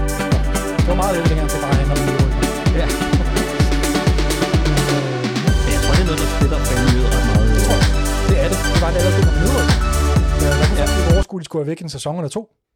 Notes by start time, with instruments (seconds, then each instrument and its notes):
Already playing: supersaw synth D4 G4 B4 D5 G5, riser
0.08 open hi-hat, shaker
0.19 clean electric guitar G3 B3 D4 G4, supersaw synth D4 G4 B4 D5 G5, shaker
0.32 kick, snare, shaker
0.43 supersaw synth D4 G4 B4 D5 E5, shaker
0.55 clean electric guitar G3 B3 D4 G4, open hi-hat, shaker
0.67 shaker
0.79 supersaw synth D4 G4 B4 D5 E5, kick, snare, shaker
0.90 clean electric guitar G3 B3 D4 G4, shaker
1.02 open hi-hat, shaker
1.14 supersaw synth D4 G4 B4 D5 G5, shaker
1.25 clean electric guitar G3 B3 D4 G4, kick, snare, shaker
1.37 shaker
1.49 supersaw synth D4 G4 B4 D5 G5, open hi-hat, shaker
1.61 shaker
1.72 clean electric guitar F#3 A3 D4 F#4, supersaw synth D4 F#4 A4 D5 F#5, kick, snare, shaker
1.84 shaker
1.96 snare, open hi-hat, shaker
2.07 clean electric guitar F#3 A3 D4 F#4, supersaw synth D4 F#4 A4 D5 F#5, shaker
2.19 kick, snare, shaker
2.31 supersaw synth D4 F#4 A4 D5 E5, shaker
2.42 clean electric guitar F#3 A3 D4 F#4, snare, open hi-hat, shaker
2.55 shaker
2.65 clean electric guitar F#3 A3 D4 F#4, supersaw synth D4 F#4 A4 D5 F#5, kick, snare, shaker
2.78 shaker
2.90 snare, open hi-hat, shaker
3.01 clean electric guitar F#3 A3 D4 F#4, supersaw synth D4 F#4 A4 D5 F#5, shaker
3.13 kick, snare, shaker
3.25 supersaw synth D4 F#4 A4 D5 E5, shaker
3.36 clean electric guitar F#3 A3 D4 F#4, snare, open hi-hat, shaker
3.48 shaker
3.59 clean electric guitar F#3 A3 D4 F#4, supersaw synth D4 F#4 A4 D5 F#5, kick, snare, shaker
3.72 snare, shaker
3.83 snare, open hi-hat, shaker
3.94 clean electric guitar F#3 A3 D4 F#4, supersaw synth D4 F#4 A4 D5 F#5, snare, shaker
4.06 clean electric guitar F#3 A3 D4 F#4, supersaw synth D4 F#4 A4 D5 F#5, kick, snare, shaker
4.18 snare, shaker
4.30 snare, open hi-hat, shaker
4.41 clean electric guitar F#3 A3 D4 F#4, supersaw synth D4 F#4 A4 D5 F#5, snare, shaker
4.53 clean electric guitar F#3 A3 D4 F#4, supersaw synth D4 F#4 A4 D5 F#5, kick, snare, shaker
4.65 snare, shaker
4.76 clean electric guitar F#3 A3 D4 F#4, supersaw synth D4 F#4 A4 D5 F#5, snare, open hi-hat, shaker
4.89 snare, shaker
5.24 snare
5.36 snare
5.47 detuned saw bass G1, supersaw synth D4 G4 B4 D5 G5, synth pluck G6, kick, crash, sub drop, shaker
5.59 shaker
5.71 open hi-hat, shaker
5.83 detuned saw bass G1, supersaw synth D4 G4 B4 D5 G5, synth pluck G6, shaker
5.94 kick, clap, shaker
6.06 detuned saw bass G1, supersaw synth D4 G4 B4 D5 E5, synth pluck E6, shaker
6.18 finger snap, open hi-hat, shaker
6.30 shaker
6.41 detuned saw bass G1, supersaw synth D4 G4 B4 D5 E5, synth pluck E6, kick, shaker
6.53 shaker
6.65 open hi-hat, shaker
6.76 detuned saw bass G1, supersaw synth D4 G4 B4 D5 G5, synth pluck G6, shaker
6.88 kick, clap, shaker
7.00 shaker
7.11 detuned saw bass G1, supersaw synth D4 G4 B4 D5 G5, synth pluck G6, open hi-hat, shaker
7.23 shaker
7.35 detuned saw bass G1, supersaw synth D4 G4 B4 D5 G5, synth pluck G6, kick, shaker
7.47 shaker
7.58 open hi-hat, shaker
7.70 detuned saw bass G1, supersaw synth D4 G4 B4 D5 G5, synth pluck G6, shaker
7.82 kick, clap, shaker
7.94 detuned saw bass G1, supersaw synth D4 G4 B4 D5 E5, synth pluck E6, shaker
8.05 open hi-hat, shaker
8.17 shaker
8.29 detuned saw bass G1, supersaw synth D4 G4 B4 D5 E5, synth pluck E6, kick, shaker
8.41 shaker
8.52 open hi-hat, shaker
8.64 detuned saw bass G1, supersaw synth D4 G4 B4 D5 G5, synth pluck G6, shaker
8.76 kick, clap, shaker
8.88 shaker
8.99 detuned saw bass G2, supersaw synth D4 G4 B4 D5 G5, synth pluck G6, open hi-hat, shaker
9.11 shaker
9.22 detuned saw bass D2, supersaw synth D4 F#4 A4 D5 F#5, synth pluck F#6, kick, shaker
9.34 shaker
9.46 open hi-hat, shaker
9.58 detuned saw bass D2, supersaw synth D4 F#4 A4 D5 F#5, synth pluck F#6, shaker
9.69 kick, clap, shaker
9.81 detuned saw bass D2, supersaw synth D4 F#4 A4 D5 E5, synth pluck E6, shaker
9.93 open hi-hat, shaker
10.05 shaker
10.16 detuned saw bass D2, supersaw synth D4 F#4 A4 D5 E5, synth pluck E6, kick, shaker
10.28 shaker
10.40 open hi-hat, shaker
10.51 detuned saw bass D2, supersaw synth D4 F#4 A4 D5 F#5, synth pluck F#6, shaker
10.63 kick, clap, shaker
10.75 shaker
10.86 detuned saw bass D2, supersaw synth D4 F#4 A4 D5 F#5, synth pluck F#6, open hi-hat, shaker
10.98 shaker
11.10 detuned saw bass D2, supersaw synth D4 F#4 A4 D5 F#5, synth pluck F#6, kick, shaker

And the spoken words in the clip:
Jeg synes godt nok, det er svært. Det var meget let, at dengang, det bare handler om en nedrykning. Ja. Men, øh, men ja, Men jeg tror, det er noget, der splitter fanmiljøet ret meget. det tror jeg øhm, også. Det er det. Det var det allerede dengang med nedrykning. Øh, der kunne Ja. folk ikke overskue, at de skulle være væk en sæson eller to.